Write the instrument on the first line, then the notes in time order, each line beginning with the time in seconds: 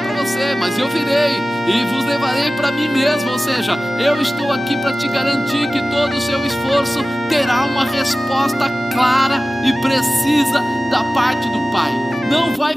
bagpipes
Already playing: A#2 A#3
0.02 G4
0.10 G#4
0.15 G4
0.62 G#4
0.83 A#4
2.43 D5
2.47 C5
3.08 D5
3.28 D#5
3.56 A#5
3.61 G5
3.70 F5
4.06 G5
4.10 F5
4.15 D#5
4.24 F5
4.39 A#5
4.43 G#5
4.51 G5
4.89 F5
5.50 D#5
5.63 G5
5.70 F5
6.07 G5
6.11 D5
6.50 A#4
6.69 D5
6.73 C5
6.77 A#4
6.99 G#4
7.04 A#4
7.30 C5
7.38 D5
7.46 C5
7.88 D#5
7.93 D5
8.11 D#5 F5
8.53 F5
8.91 F5 G5
9.33 G#5 A#5
9.76 A#5
12.13 D5
12.23 C5